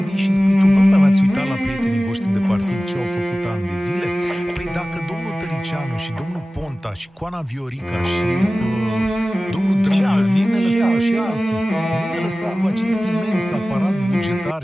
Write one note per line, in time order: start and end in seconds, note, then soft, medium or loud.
0.06 1.37 G3 medium
1.35 1.78 C4 medium
1.78 2.22 A#3 medium
2.22 2.66 G3 medium
2.68 3.63 F3 medium
3.64 4.64 F3 medium
4.67 6.70 E3 soft
7.80 8.44 F2 medium
7.80 8.45 F3 medium
8.47 9.35 A3 medium
9.35 9.57 F3 medium
9.55 10.42 G3 medium
10.45 11.28 A#3 medium
11.28 11.69 A3 medium
11.71 12.12 E3 medium
12.12 12.52 F3 medium
12.53 12.72 G3 medium
12.73 12.92 A#3 medium
12.93 13.32 A3 medium
13.33 13.52 F3 medium
13.53 13.72 A3 medium
13.73 14.14 G3 medium
14.13 14.51 F3 medium